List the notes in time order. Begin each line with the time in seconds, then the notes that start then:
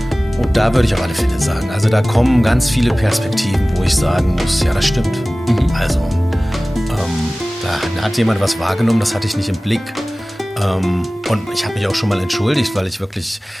Already playing: F2 E3 A3
0.01 closed hi-hat
0.11 E1 E2 D3 G3 G4 E5, kick, closed hi-hat
0.33 E2, closed hi-hat
0.44 E1, kick
0.54 D3 F4, closed hi-hat
0.76 E1 E2, kick, closed hi-hat
0.96 E2 E4, snare, clap, closed hi-hat
1.18 B1 E2 F4, kick
1.29 closed hi-hat
1.40 E2 D3 G4
1.51 B1
1.61 G3 E4, closed hi-hat
1.83 A2 C3 B3 A4, closed hi-hat
2.04 A2 F4, closed hi-hat
2.15 A1, kick
2.25 C3 E4, closed hi-hat
2.36 E2
2.47 G1 A2 D4, kick, closed hi-hat
2.68 A2, closed hi-hat
2.90 A2 C4, kick, cross-stick
3.10 C3 D4, snare, clap
3.22 closed hi-hat
3.33 A3 E4
3.44 closed hi-hat
3.54 E1 E2 D3 G3 G4 E5, kick, closed hi-hat
3.76 E2, closed hi-hat
3.86 E1, kick
3.97 D3 F4, closed hi-hat
4.08 B2
4.18 E1 E2, kick, closed hi-hat
4.39 E2 E4, snare, clap, closed hi-hat
4.51 G1
4.61 E1 E2 F4, kick
4.72 closed hi-hat
4.82 D3 G4
5.04 B2 G3 E4, closed hi-hat
5.25 F2 A3 E4 F4 A4, closed hi-hat
5.47 F2 F4, closed hi-hat
5.58 F1, kick
5.69 E3 E4, closed hi-hat
5.90 F1 F2 D4, kick, closed hi-hat
6.11 F2, closed hi-hat
6.33 F1 F2 C4, kick, cross-stick
6.53 E3 D4, snare, clap
6.65 closed hi-hat
6.75 A3 E4, open hi-hat
6.86 closed hi-hat
6.97 G4, closed hi-hat, downlifter
7.18 closed hi-hat
7.40 F4, closed hi-hat
7.61 closed hi-hat
7.82 E4, snare, clap, closed hi-hat
8.05 F4
8.15 closed hi-hat
8.27 G4
8.47 E4, closed hi-hat
8.68 A4, closed hi-hat
8.90 F4, closed hi-hat
9.11 E4, closed hi-hat
9.33 D4, closed hi-hat
9.54 closed hi-hat
9.75 C4
9.96 D4, snare, clap
10.08 closed hi-hat
10.19 E4
10.29 closed hi-hat
10.39 G4, closed hi-hat
10.61 closed hi-hat
10.83 F4, closed hi-hat
11.04 closed hi-hat
11.25 E4, snare, clap, closed hi-hat
11.47 F4
11.58 closed hi-hat
11.69 G4
11.90 E4, closed hi-hat
12.11 F4, closed hi-hat
12.33 F4, closed hi-hat
12.54 E4, closed hi-hat
12.75 D4, closed hi-hat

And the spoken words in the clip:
Und da würde ich auf alle Fälle sagen, also da kommen ganz viele Perspektiven, wo ich sagen muss, ja, das stimmt. Mhm. Also ähm, da hat jemand was wahrgenommen, das hatte ich nicht im Blick. Ähm, und ich habe mich auch schon mal entschuldigt, weil ich wirklich,